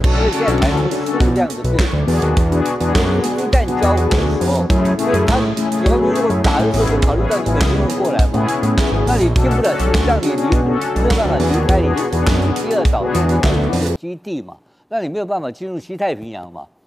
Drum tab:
CC |x---------------|----------------|----------------|----------------|
HH |--xxxxxxxxxxx-ox|xxxxx-xxxxxxx-ox|xxxxx-xxx-xxxxox|x-xxx-xxxxxxx-ox|
CP |----x-------x---|----x-------x---|----x-------x---|----x-------x---|
SD |----o-------o---|----o-------o---|----o-------o---|----o-------o---|
BD |o---o---o---o---|o---o---o---o---|o---o---o---o---|o---o---o---o---|

CC |----------------|----------------|
HH |xxxxxxxxx-xxx-ox|x-xxxxxxx-xxx-ox|
CP |----x-------x---|----x-------x---|
SD |----o-------o---|----o-------o---|
BD |o---o---o---o---|o---o---o---o---|